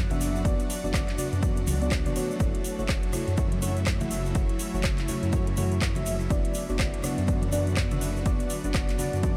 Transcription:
Already playing: F#3 B3 D4 F#4
0.10 F#1 B3 D4 F#4 E5, closed hi-hat, muted conga, high conga, low conga, shaker
0.21 open hi-hat, shaker
0.35 shaker
0.45 F#1 A3 B3 D4 F#4 D5, kick, closed hi-hat, muted conga, shaker
0.60 closed hi-hat, shaker
0.69 open hi-hat, muted conga, shaker
0.84 F#1 B3 D4 F#4 D5, high conga, shaker
0.94 kick, cross-stick, clap, closed hi-hat, muted conga, shaker
1.09 clap, closed hi-hat
1.18 B3 D4 F#4 D5, open hi-hat, muted conga, low conga, shaker
1.32 F#2, closed hi-hat, shaker
1.42 B3 D4 F#4 D5, kick, closed hi-hat, high conga, shaker
1.57 closed hi-hat, muted conga, shaker
1.67 C#2, open hi-hat, high conga, low conga, shaker
1.81 B3 D4 F#4 D5, closed hi-hat, muted conga, shaker
1.91 kick, cross-stick, clap, closed hi-hat, shaker
2.05 E1 B3 D4 F#4 D5, closed hi-hat, muted conga, high conga, low conga, shaker
2.16 B3 D4 F#4 C#5, open hi-hat, high conga, shaker
2.31 shaker
2.40 F#1 C#3 F#3 A3 E4 F#4 C#5, kick, closed hi-hat, muted conga, shaker
2.55 closed hi-hat
2.64 open hi-hat, muted conga, shaker
2.79 F#1 A3 E4 F#4 C#5, shaker
2.89 kick, cross-stick, clap, closed hi-hat, muted conga, shaker
3.03 closed hi-hat
3.12 A3 E4 F#4 C#5, cross-stick, open hi-hat, muted conga, low conga, shaker
3.28 F#2, closed hi-hat, shaker
3.37 A3 E4 F#4 C#5, kick, closed hi-hat, high conga, shaker
3.52 closed hi-hat, muted conga, high conga
3.62 F#2 A3 E4 F#4 C#5, open hi-hat, high conga, shaker
3.77 closed hi-hat, muted conga, shaker
3.87 kick, cross-stick, clap, closed hi-hat, shaker
4.00 F#1 A3 E4 F#4 E5, closed hi-hat, muted conga, high conga, low conga, shaker
4.11 open hi-hat, shaker
4.25 shaker
4.35 F#1 A3 E4 F#4 C#5, kick, closed hi-hat, muted conga, shaker
4.49 closed hi-hat
4.59 open hi-hat, muted conga, shaker
4.74 F#1 A3 E4 F#4 C#5, high conga, shaker
4.83 kick, cross-stick, clap, closed hi-hat, muted conga, shaker
4.98 clap, closed hi-hat
5.07 A3 E4 F#4 C#5, open hi-hat, muted conga, low conga, shaker
5.23 F#2, closed hi-hat, shaker
5.33 A3 E4 F#4 C#5, kick, closed hi-hat, high conga, shaker
5.47 closed hi-hat, muted conga
5.57 F#2 A3 E4 F#4 C#5, open hi-hat, high conga, low conga, shaker
5.72 closed hi-hat, muted conga, shaker
5.81 kick, cross-stick, clap, closed hi-hat, shaker
5.95 F#1 A3 E4 F#4 E5, closed hi-hat, muted conga, high conga, low conga, shaker
6.06 open hi-hat, high conga, shaker
6.20 shaker
6.30 F#1 D3 F#3 B3 D4 F#4 D5, kick, closed hi-hat, shaker
6.45 closed hi-hat
6.54 open hi-hat, muted conga, shaker
6.69 F#1 B3 D4 F#4 D5, shaker
6.79 kick, cross-stick, clap, closed hi-hat, muted conga, shaker
6.94 closed hi-hat
7.02 B3 D4 F#4 D5, cross-stick, open hi-hat, muted conga, low conga, shaker
7.18 F#2, closed hi-hat, shaker
7.28 B3 D4 F#4 D5, kick, closed hi-hat, high conga, shaker
7.42 closed hi-hat, muted conga, high conga
7.51 F#2 B3 D4 F#4 D5, open hi-hat, high conga, shaker
7.66 closed hi-hat, muted conga, shaker
7.77 kick, cross-stick, clap, closed hi-hat, shaker
7.91 F#1 B3 D4 F#4 E5, closed hi-hat, muted conga, high conga, low conga, shaker
8.01 open hi-hat, shaker
8.16 shaker
8.26 F#1 B3 D4 F#4 D5, kick, closed hi-hat, muted conga, shaker
8.40 closed hi-hat, shaker
8.50 open hi-hat, muted conga, shaker
8.64 F#1 B3 D4 F#4 D5, closed hi-hat, shaker
8.74 kick, cross-stick, clap, closed hi-hat, muted conga, shaker
8.89 clap, closed hi-hat, shaker
8.98 B3 D4 F#4 D5, open hi-hat, muted conga, low conga, shaker
9.13 F#2, closed hi-hat, shaker
9.23 B3 D4 F#4 D5, kick, closed hi-hat, high conga, shaker

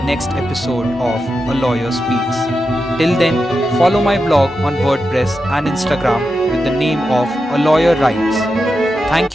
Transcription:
Already playing: D2 B3 F#4 A#5
0.18 F#2 D4 G5
0.30 E4
0.40 F#4 F#5
0.61 B2 B3 E4 E5
0.83 B2 B3 D5
1.04 B2 B3 F#5
1.16 G5
1.25 B2 B3 A5
1.46 B2 B3 D4 B5
1.66 B2 B3 F#5
1.87 B2 E4 G4 G5
2.08 B2 E4
2.27 B2 E4
2.48 B2 E4 E5
2.68 B2 E4 G4 E5
2.89 B2 E4
3.09 B2 F#4 C#5
3.29 B2 F#4 B4
3.49 B2 G#4 D5
3.62 E5
3.71 B2 G#4 F#5
3.92 C#3 F4 G#4 F5
4.03 C#5
4.13 C#3 G#4 F5
4.35 F#2 A4 F#5
4.57 F#2 A4
4.78 F#2 B4
5.00 F#2 A4
5.22 F#2 C#5
5.34 D5
5.43 F#2 E5
5.65 F#3 C#4 F#5 A5
5.86 C#5
6.07 G#3 A4 C#5 B5
6.18 G#4
6.27 F#4
6.48 B3 E4 E5
6.69 F#4
6.90 A3 C#4 F#5 A5
7.11 G#5
7.31 B3 F#5 A5
7.73 G#3 B5
8.14 A3 E4 C#5 A5
8.35 E5
8.55 B3 C#5 E5 G#5
8.66 B4
8.76 A4
8.96 D4 G#4 F#5
9.17 A4

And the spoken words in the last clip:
next episode of A Lawyer Speaks. Till then, Follow my blog on WordPress and Instagram with the name of A Lawyer Writes. Thank